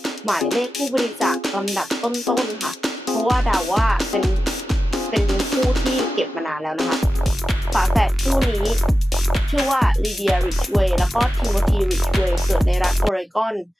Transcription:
0.05 snare soft
0.05 closed hi-hat medium
0.18 closed hi-hat soft
0.28 open hi-hat medium
0.41 0.50 C4 medium
0.41 0.50 F4 medium
0.41 0.50 G#4 loud
0.41 closed hi-hat soft
0.51 snare soft
0.51 closed hi-hat medium
0.64 closed hi-hat soft
0.75 open hi-hat loud
0.87 closed hi-hat soft
0.98 snare medium
0.98 closed hi-hat medium
1.21 1.37 C4 medium
1.21 1.37 F4 medium
1.21 1.37 G#4 loud
1.21 open hi-hat medium
1.34 closed hi-hat soft
1.45 snare medium
1.45 closed hi-hat medium
1.68 open hi-hat loud
1.91 snare medium
1.91 closed hi-hat medium
2.04 closed hi-hat soft
2.14 open hi-hat medium
2.27 2.36 C4 medium
2.27 2.36 F4 medium
2.27 2.36 G#4 loud
2.27 closed hi-hat soft
2.38 snare medium
2.38 closed hi-hat medium
2.50 closed hi-hat soft
2.61 open hi-hat loud
2.73 closed hi-hat soft
2.84 snare medium
2.84 closed hi-hat medium
3.07 3.23 C4 medium
3.07 3.23 F4 medium
3.07 3.23 G#4 loud
3.07 open hi-hat medium
3.20 closed hi-hat soft
3.31 kick loud
3.31 snare medium
3.31 closed hi-hat medium
3.54 snare medium
3.54 open hi-hat loud
3.77 kick loud
3.77 snare medium
3.77 closed hi-hat medium
3.90 closed hi-hat soft
4.00 snare medium
4.00 open hi-hat loud
4.13 4.22 C4 loud
4.13 4.22 F4 medium
4.13 4.22 G#4 loud
4.13 closed hi-hat medium
4.24 kick loud
4.24 snare medium
4.24 closed hi-hat medium
4.36 closed hi-hat soft
4.47 snare medium
4.47 open hi-hat loud
4.60 closed hi-hat medium
4.70 kick loud
4.70 snare medium
4.70 closed hi-hat medium
4.93 5.09 C4 medium
4.93 5.09 F4 medium
4.93 5.09 G#4 loud
4.93 snare medium
4.93 open hi-hat loud
5.06 closed hi-hat soft
5.17 kick loud
5.17 snare medium
5.17 closed hi-hat medium
5.29 snare medium
5.40 snare medium
5.40 open hi-hat loud
5.53 snare medium
5.63 kick loud
5.63 snare medium
5.63 closed hi-hat medium
5.76 snare medium
5.76 closed hi-hat soft
5.86 snare loud
5.86 open hi-hat loud
5.99 6.08 C4 medium
5.99 6.08 F4 medium
5.99 6.08 G#4 loud
5.99 snare medium
5.99 closed hi-hat medium
6.79 6.95 C4 loud
6.79 6.95 F4 medium
6.79 6.95 G#4 loud
6.79 snare medium
6.92 snare medium
7.03 7.47 F1 loud
7.03 kick loud
7.03 cabasa medium
7.15 closed hi-hat medium
7.15 cabasa soft
7.26 kick medium
7.26 open hi-hat loud
7.39 closed hi-hat medium
7.39 cabasa medium
7.49 7.94 F1 loud
7.49 kick loud
7.49 clap loud
7.49 cabasa medium
7.62 closed hi-hat soft
7.62 cabasa soft
7.72 open hi-hat loud
7.85 closed hi-hat medium
7.85 cabasa medium
7.96 8.40 F1 medium
7.96 kick loud
7.96 cabasa medium
8.08 cabasa soft
8.19 open hi-hat loud
8.32 closed hi-hat medium
8.32 cabasa medium
8.42 8.87 F1 loud
8.42 kick loud
8.42 clap loud
8.42 cabasa medium
8.55 closed hi-hat medium
8.55 cabasa soft
8.65 open hi-hat medium
8.78 closed hi-hat medium
8.78 cabasa medium
8.89 kick loud
8.89 cabasa medium
9.01 closed hi-hat medium
9.01 cabasa soft
9.12 9.46 F1 medium
9.12 open hi-hat loud
9.25 closed hi-hat medium
9.25 cabasa medium
9.35 kick loud
9.35 clap loud
9.35 cabasa medium
9.48 closed hi-hat soft
9.48 cabasa soft
9.58 clap medium
9.58 open hi-hat loud
9.71 closed hi-hat medium
9.71 cabasa medium
9.82 kick loud
9.82 cabasa medium
9.94 closed hi-hat soft
9.94 cabasa soft
10.05 open hi-hat loud
10.18 closed hi-hat medium
10.18 cabasa medium
10.28 kick loud
10.28 clap loud
10.28 cabasa medium
10.41 10.62 D#1 loud
10.41 closed hi-hat medium
10.41 cabasa soft
10.52 open hi-hat loud
10.64 closed hi-hat medium
10.64 cabasa medium
10.75 11.20 F1 loud
10.75 kick loud
10.75 cabasa medium
10.87 closed hi-hat medium
10.87 cabasa soft
10.98 kick medium
10.98 open hi-hat loud
11.11 closed hi-hat medium
11.11 cabasa medium
11.21 11.66 F1 loud
11.21 kick loud
11.21 clap loud
11.21 cabasa medium
11.34 closed hi-hat soft
11.34 cabasa soft
11.45 open hi-hat loud
11.57 closed hi-hat medium
11.57 cabasa medium
11.68 12.13 F1 loud
11.68 kick loud
11.68 cabasa medium
11.81 cabasa soft
11.91 open hi-hat loud
12.04 closed hi-hat medium
12.04 cabasa medium
12.14 12.59 F1 medium
12.14 kick loud
12.14 clap loud
12.14 cabasa medium
12.27 closed hi-hat medium
12.27 cabasa soft
12.38 open hi-hat loud
12.50 closed hi-hat medium
12.50 cabasa medium
12.61 kick loud
12.61 cabasa medium
12.73 closed hi-hat medium
12.73 cabasa soft
12.84 13.09 F1 loud
12.84 open hi-hat loud
12.97 closed hi-hat medium
12.97 cabasa medium

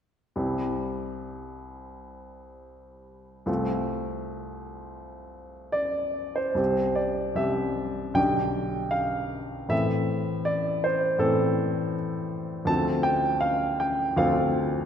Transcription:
0.36 3.43 C2 soft
0.36 3.43 G3 soft
0.36 3.44 C4 soft
0.36 3.44 E4 soft
3.46 6.53 C2 soft
3.46 6.54 A3 soft
3.46 6.54 C4 soft
3.46 6.54 F4 soft
5.72 6.37 D5 medium
6.36 6.98 C5 medium
6.55 7.33 C2 soft
6.55 7.34 G3 soft
6.55 7.35 C4 soft
6.55 7.35 G4 soft
6.95 7.37 D5 medium
7.35 8.13 C2 soft
7.35 8.14 G3 soft
7.35 8.14 C4 soft
7.35 8.14 G4 soft
7.35 8.16 E5 medium
8.14 9.66 B1 soft
8.14 9.67 D3 soft
8.14 9.67 D4 soft
8.14 9.67 G4 soft
8.14 8.93 G5 medium
8.91 9.70 F5 medium
9.69 11.16 A2 soft
9.69 11.16 E3 soft
9.69 11.17 C4 soft
9.69 11.17 A4 soft
9.69 10.46 E5 medium
10.45 10.83 D5 medium
10.84 11.21 C5 medium
11.19 12.63 A2 soft
11.19 12.64 E3 soft
11.19 12.64 C4 soft
11.19 11.93 A4 medium
12.65 14.15 D2 medium
12.65 14.15 F3 soft
12.65 14.16 C4 soft
12.65 14.16 A4 soft
12.65 13.06 A5 medium
13.03 13.43 G5 medium
13.40 13.80 F5 medium
13.80 14.19 G5 medium
14.17 14.85 D2 medium
14.17 14.85 F3 soft
14.17 14.85 C4 soft
14.17 14.85 A4 soft
14.17 14.85 F5 medium

